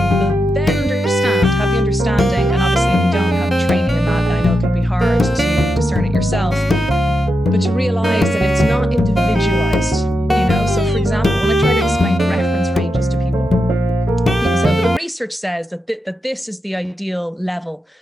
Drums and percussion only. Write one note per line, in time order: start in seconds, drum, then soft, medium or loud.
0.11 high conga medium
0.30 high conga soft
0.49 high conga soft
0.67 high conga medium
1.05 high conga soft
1.23 high conga soft
1.42 high conga medium
1.80 high conga soft
2.00 high conga soft
2.19 high conga medium
2.37 high conga soft
2.57 high conga soft
2.75 high conga soft
2.94 high conga medium
3.32 high conga soft
3.50 high conga soft
3.69 high conga medium
4.07 high conga soft
4.26 high conga soft
4.44 high conga medium
4.83 high conga soft
5.02 high conga soft
5.20 high conga medium
5.39 high conga soft
5.58 high conga soft
5.58 low conga medium
5.76 high conga soft
5.76 low conga medium
5.96 high conga medium
6.15 high conga medium
6.33 high conga soft
6.52 high conga soft
6.71 high conga medium
7.09 high conga soft
7.27 high conga soft
7.46 high conga medium
7.84 high conga soft
8.03 high conga soft
8.22 high conga medium
8.41 high conga soft
8.60 high conga soft
8.60 low conga medium
8.79 high conga soft
8.98 high conga medium
9.36 high conga soft
9.55 high conga soft
9.73 high conga medium
10.11 high conga soft
10.30 high conga soft
10.49 high conga medium
10.87 high conga soft
11.06 high conga soft
11.25 high conga loud
11.44 high conga soft
11.63 high conga soft
11.63 low conga medium
11.82 high conga soft
12.01 high conga medium
12.39 high conga soft
12.57 high conga soft
12.76 high conga medium
13.14 high conga soft
13.33 high conga soft
13.51 high conga medium
13.89 high conga soft
14.09 high conga soft
14.26 high conga medium
14.46 high conga soft
14.65 high conga soft
14.65 low conga medium
14.83 high conga soft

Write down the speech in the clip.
but then understand, have the understanding. And obviously, if you don't have training in that, I know it can be hard to discern it yourself, but to realize that it's not individualized. You know, so for example, when I try to explain reference ranges to people, people say, oh, but the research says that, th- that this is the ideal level